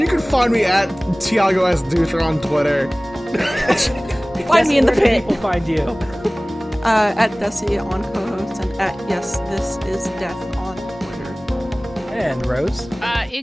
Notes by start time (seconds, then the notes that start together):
Already playing: F#4 D#5
0.05 C#2 G#3 C#4 F4 A#4 C#5 A#5, kick, closed hi-hat
0.18 muted clean electric guitar stroke, closed hi-hat
0.30 C#2 G#3, kick, closed hi-hat
0.42 A#3, closed hi-hat
0.53 C#2, snare, tambourine
0.66 C#4, closed hi-hat
0.77 C#2, muted clean electric guitar stroke, closed hi-hat
0.90 A#3, closed hi-hat
1.01 muted clean electric guitar stroke, kick, closed hi-hat
1.13 closed hi-hat
1.25 C#2 G#3, closed hi-hat
1.37 A#3, closed hi-hat
1.49 A#1, muted clean electric guitar stroke, snare, tambourine
1.61 A#3, closed hi-hat
1.73 G#1 C#4, kick, closed hi-hat
1.85 closed hi-hat
1.96 A#1 A#3 C#4 F4 C#5, kick, closed hi-hat
2.08 muted clean electric guitar stroke, closed hi-hat
2.20 A#1 G#3, kick, closed hi-hat
2.32 A#3, closed hi-hat
2.44 A#1, snare, tambourine
2.55 C#4, closed hi-hat
2.67 A#1, muted clean electric guitar stroke, closed hi-hat
2.79 A#3, closed hi-hat
2.91 muted clean electric guitar stroke, kick, closed hi-hat
3.04 closed hi-hat
3.15 A#1 G#3, closed hi-hat
3.27 A#3, closed hi-hat
3.39 G#1 D#5, muted clean electric guitar stroke, snare, tambourine
3.51 A#3, closed hi-hat
3.62 F#1 C#4 G#4 F5, closed hi-hat
3.75 closed hi-hat
3.86 F1 A#3 C4 F4 C5 F5, kick, closed hi-hat
3.98 muted clean electric guitar stroke, closed hi-hat
4.11 F1 G#3, kick, closed hi-hat
4.23 A#3, closed hi-hat
4.34 F1, snare, tambourine
4.47 C4, closed hi-hat
4.59 F1, muted clean electric guitar stroke, closed hi-hat
4.70 A#3, closed hi-hat
4.82 muted clean electric guitar stroke, kick, closed hi-hat
4.94 closed hi-hat
5.06 F1 G#3, kick, closed hi-hat
5.18 A#3, closed hi-hat
5.30 A#1, muted clean electric guitar stroke, snare, tambourine
5.42 A#3, closed hi-hat
5.53 C#2 C4, kick, open hi-hat
5.65 closed hi-hat
5.77 D#2 F#3 D#4 F4 A#4 D#5 A#5, kick, closed hi-hat
5.89 muted clean electric guitar stroke, closed hi-hat
6.01 D#2 G#3, kick, closed hi-hat
6.12 A#3, closed hi-hat
6.24 D#2, snare, tambourine
6.36 C#4, closed hi-hat
6.49 D#2, muted clean electric guitar stroke, closed hi-hat
6.60 A#3, closed hi-hat
6.72 muted clean electric guitar stroke, kick, closed hi-hat
6.84 closed hi-hat
6.96 D#2 G#3, closed hi-hat
7.08 A#3, closed hi-hat
7.20 C2, muted clean electric guitar stroke, snare, tambourine
7.32 A#3, closed hi-hat
7.44 C2 C#4, closed hi-hat
7.55 closed hi-hat
7.66 C#2 G#3 C#4 F4 A#4 C#5, kick, closed hi-hat
7.79 muted clean electric guitar stroke, closed hi-hat
7.91 C#2 G#3, kick, closed hi-hat
8.03 A#3, closed hi-hat
8.14 C#2, snare, tambourine
8.27 C#4, closed hi-hat
8.38 C#2, muted clean electric guitar stroke, closed hi-hat
8.50 A#3, closed hi-hat
8.62 muted clean electric guitar stroke, kick, closed hi-hat
8.74 closed hi-hat
8.86 C#2 G#3 C5 G#5, closed hi-hat
8.99 A#3, closed hi-hat
9.10 A#1 G#4 F5, muted clean electric guitar stroke, snare, tambourine
9.23 A#3, closed hi-hat
9.34 G#1 C#4 F4 C#5, kick, closed hi-hat
9.46 closed hi-hat
9.57 A#1 A#3 C#4 F4 C#5, kick, closed hi-hat
9.69 muted clean electric guitar stroke, closed hi-hat
9.81 A#1 G#3, kick, closed hi-hat
9.93 A#3, closed hi-hat
10.05 A#1, snare, tambourine
10.17 C#4, closed hi-hat
10.29 A#1, muted clean electric guitar stroke, closed hi-hat
10.41 A#3, closed hi-hat
10.53 muted clean electric guitar stroke, kick, closed hi-hat
10.65 closed hi-hat
10.77 A#1 G#3, closed hi-hat
10.89 A#3, closed hi-hat
11.01 G#1, muted clean electric guitar stroke, snare, tambourine
11.13 A#3, closed hi-hat
11.25 F#1 C#4, closed hi-hat
11.36 closed hi-hat
11.48 F1 A#3 C4 F4 C5, kick, closed hi-hat
11.60 muted clean electric guitar stroke, closed hi-hat
11.72 F1 G#3, kick, closed hi-hat
11.84 A#3, closed hi-hat
11.96 F1, snare, tambourine
12.08 C4, closed hi-hat
12.20 F1, muted clean electric guitar stroke, closed hi-hat
12.31 A#3, closed hi-hat
12.43 muted clean electric guitar stroke, kick, closed hi-hat
12.56 closed hi-hat
12.67 F1 G#3, kick, closed hi-hat
12.79 A#3, closed hi-hat
12.91 A#1, muted clean electric guitar stroke, snare, tambourine
13.03 A#3, closed hi-hat
13.15 G#1 C4, kick, open hi-hat
13.27 closed hi-hat